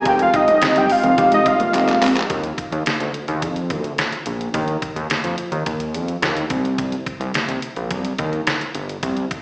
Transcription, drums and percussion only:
0.05 kick loud
0.05 closed hi-hat medium
0.19 closed hi-hat medium
0.34 kick loud
0.34 closed hi-hat medium
0.48 closed hi-hat medium
0.62 snare loud
0.62 closed hi-hat loud
0.76 closed hi-hat medium
0.90 open hi-hat medium
1.04 closed hi-hat soft
1.18 kick loud
1.18 closed hi-hat medium
1.32 closed hi-hat medium
1.46 kick medium
1.46 closed hi-hat medium
1.60 closed hi-hat soft
1.74 clap medium
1.74 closed hi-hat medium
1.89 clap medium
1.89 closed hi-hat medium
2.02 clap loud
2.02 open hi-hat medium
2.17 clap loud
2.17 closed hi-hat soft
2.30 kick loud
2.30 closed hi-hat medium
2.44 closed hi-hat soft
2.58 kick medium
2.58 closed hi-hat medium
2.72 closed hi-hat soft
2.86 snare loud
2.86 closed hi-hat loud
3.00 closed hi-hat soft
3.14 closed hi-hat medium
3.28 closed hi-hat soft
3.42 kick medium
3.42 closed hi-hat medium
3.56 closed hi-hat soft
3.70 kick medium
3.70 closed hi-hat medium
3.84 closed hi-hat soft
3.98 snare loud
3.98 closed hi-hat medium
4.13 closed hi-hat soft
4.26 closed hi-hat medium
4.41 closed hi-hat soft
4.54 kick loud
4.54 closed hi-hat medium
4.68 closed hi-hat soft
4.82 kick loud
4.82 closed hi-hat medium
4.96 closed hi-hat soft
5.10 snare loud
5.10 closed hi-hat loud
5.24 closed hi-hat medium
5.38 closed hi-hat medium
5.52 closed hi-hat soft
5.66 kick loud
5.66 closed hi-hat medium
5.80 closed hi-hat medium
5.94 closed hi-hat medium
6.08 closed hi-hat soft
6.23 snare loud
6.23 closed hi-hat medium
6.37 closed hi-hat soft
6.50 kick loud
6.50 closed hi-hat medium
6.65 closed hi-hat soft
6.78 kick loud
6.78 closed hi-hat medium
6.92 closed hi-hat medium
7.06 kick loud
7.06 closed hi-hat medium
7.21 closed hi-hat soft
7.34 snare loud
7.34 closed hi-hat loud
7.49 closed hi-hat medium
7.62 closed hi-hat medium
7.76 closed hi-hat soft
7.91 kick medium
7.91 closed hi-hat medium
8.05 closed hi-hat medium
8.18 kick medium
8.18 closed hi-hat medium
8.33 closed hi-hat soft
8.47 snare loud
8.47 closed hi-hat medium
8.61 closed hi-hat soft
8.75 closed hi-hat medium
8.89 closed hi-hat soft
9.03 kick loud
9.03 closed hi-hat medium
9.17 closed hi-hat soft
9.31 kick medium
9.31 closed hi-hat medium

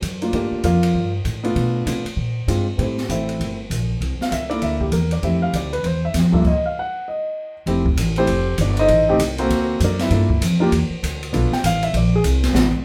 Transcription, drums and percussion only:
0.02 kick soft
0.02 hi-hat pedal medium
0.02 ride medium
0.22 ride soft
0.33 kick soft
0.33 ride soft
0.64 kick soft
0.64 hi-hat pedal soft
0.64 ride medium
0.83 ride medium
0.94 kick soft
1.25 kick soft
1.25 hi-hat pedal soft
1.25 ride soft
1.45 ride soft
1.56 kick soft
1.56 ride soft
1.86 kick soft
1.86 hi-hat pedal soft
1.86 ride medium
2.06 ride soft
2.17 kick soft
2.48 kick soft
2.48 hi-hat pedal soft
2.48 ride medium
2.78 kick soft
2.78 ride soft
2.98 snare soft
3.09 kick soft
3.09 hi-hat pedal soft
3.09 ride soft
3.29 ride soft
3.40 kick soft
3.40 ride soft
3.70 kick soft
3.70 hi-hat pedal soft
3.70 ride medium
4.01 kick soft
4.01 ride soft
4.21 snare soft
4.32 kick soft
4.32 hi-hat pedal soft
4.32 ride medium
4.51 ride soft
4.62 kick soft
4.62 ride soft
4.81 kick soft
4.92 kick soft
4.92 hi-hat pedal soft
4.92 ride medium
5.11 ride soft
5.23 kick soft
5.23 ride soft
5.53 kick soft
5.53 hi-hat pedal soft
5.53 ride medium
5.73 ride soft
5.84 kick soft
5.84 ride soft
6.14 kick soft
6.14 snare soft
6.14 hi-hat pedal soft
6.14 ride medium
6.33 kick soft
6.45 kick medium
6.45 crash soft
7.67 kick soft
7.67 ride soft
7.86 kick medium
7.97 kick soft
7.97 hi-hat pedal medium
7.97 ride medium
8.16 ride soft
8.27 kick soft
8.27 ride medium
8.58 kick soft
8.58 hi-hat pedal soft
8.58 ride medium
8.77 ride soft
8.88 kick soft
8.88 ride medium
9.19 kick soft
9.19 hi-hat pedal medium
9.19 ride medium
9.38 ride soft
9.50 kick soft
9.50 ride medium
9.80 kick soft
9.80 hi-hat pedal medium
9.80 ride medium
9.99 snare soft
9.99 ride soft
10.11 kick soft
10.11 ride soft
10.30 kick medium
10.41 kick soft
10.41 hi-hat pedal medium
10.41 ride medium
10.72 kick soft
10.72 ride medium
11.03 kick soft
11.03 hi-hat pedal medium
11.03 ride medium
11.23 ride soft
11.34 kick soft
11.34 ride medium
11.53 snare soft
11.64 kick soft
11.64 hi-hat pedal medium
11.64 ride medium
11.83 ride soft
11.94 kick soft
11.94 ride medium
12.24 kick soft
12.24 hi-hat pedal medium
12.24 ride medium
12.44 snare soft
12.44 ride soft
12.55 snare medium

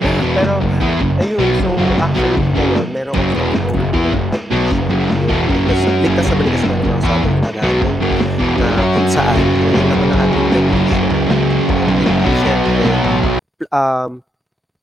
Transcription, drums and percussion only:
0.04 kick loud
0.04 crash medium
0.24 crash medium
0.43 snare loud
0.43 crash medium
0.62 kick medium
0.62 crash medium
0.81 kick loud
0.81 crash medium
1.00 kick medium
1.00 crash medium
1.21 snare loud
1.21 crash medium
1.40 crash medium
1.59 kick loud
1.59 crash medium
1.79 crash medium
1.89 kick medium
1.98 snare loud
1.98 crash medium
2.18 kick medium
2.18 crash medium
2.37 kick loud
2.37 crash medium
2.57 kick medium
2.57 crash medium
2.76 snare loud
2.76 crash medium
2.97 crash medium
3.15 kick loud
3.15 crash medium
3.36 crash medium
3.54 snare loud
3.54 crash medium
3.74 kick medium
3.74 crash medium
3.94 kick loud
3.94 crash medium
4.04 snare soft
4.13 kick medium
4.13 crash medium
4.33 snare loud
4.33 crash medium
4.52 crash medium
4.71 kick loud
4.71 crash medium
4.90 crash medium
5.10 snare loud
5.10 crash medium
5.29 kick medium
5.29 crash medium
5.49 kick loud
5.49 crash medium
5.69 kick medium
5.69 crash medium
5.87 snare loud
5.87 crash medium
6.08 crash medium
6.26 kick loud
6.26 crash medium
6.46 crash medium
6.63 snare loud
6.63 crash medium
6.85 kick medium
6.85 crash medium
7.04 kick loud
7.04 crash medium
7.23 kick medium
7.23 crash medium
7.43 snare loud
7.43 crash medium
7.62 crash medium
7.82 kick loud
7.82 crash medium
8.02 crash medium
8.11 kick medium
8.20 snare loud
8.20 crash medium
8.40 kick medium
8.40 crash medium
8.58 kick loud
8.58 crash medium
8.69 snare soft
8.78 kick medium
8.78 crash medium
8.97 snare loud
8.97 crash medium
9.16 crash medium
9.35 kick loud
9.35 crash loud
9.55 ride medium
9.74 snare loud
9.74 ride loud
9.94 ride medium
10.13 kick loud
10.13 ride loud
10.33 ride medium
10.52 snare loud
10.52 ride loud
10.72 kick medium
10.72 ride medium
10.91 kick loud
10.91 ride loud
11.10 ride medium
11.30 snare loud
11.30 ride loud
11.41 snare soft
11.50 ride medium
11.69 kick loud
11.69 ride loud
11.88 ride medium
11.97 snare soft
12.06 snare loud
12.06 ride loud
12.26 kick loud
12.26 ride medium
12.45 ride loud
12.65 ride medium
12.85 snare loud
12.85 ride loud
13.04 ride medium
13.23 kick loud
13.23 ride loud

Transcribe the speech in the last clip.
Pero ayun, so actually ngayon meron akong ongoing na petition, yung Ligtas, Ligtas sa Balik Eskwela ng Southern Tagalog na kung saan no, yung laman ng ating petition doon, edi syempre um